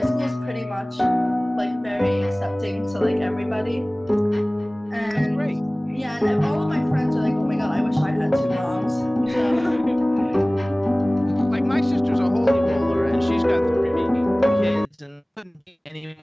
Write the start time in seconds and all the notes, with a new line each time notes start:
0.02 B2 D#5
0.99 F#3 B3 D#4 F#5
1.99 G2 B4
3.01 G3 B3 D4 A4
4.09 G#2 G#4
5.17 D#3 B3
6.21 G#2 G#4
6.38 D#3
6.55 D#4
6.74 B3
6.91 D#3
7.08 D#4
7.24 B3
7.42 C#4
7.60 D#4
7.75 B3
7.96 D#3
8.16 G#3
8.32 B2 C#5
8.50 B3
8.66 D#4
8.84 B3
9.00 D#4
9.16 B3
9.34 D#4 B4
9.51 E4
9.66 D#4
9.84 B3
10.00 D#4
10.18 B3
10.34 G2 G4
10.53 G3
10.70 D4
10.86 B3
11.04 G3
11.21 D4
11.39 B3
11.57 C#4
11.73 B3
11.93 G3
12.12 B3
12.29 G3
12.47 E2 C#5
12.63 G3
12.81 E4
12.96 G4
13.12 B3
13.28 E4
13.44 G4 B4
13.62 A#4
13.76 G4
13.93 E4
14.09 B3
14.26 G3
14.43 G#2 C#5
14.59 G#3
14.75 D#4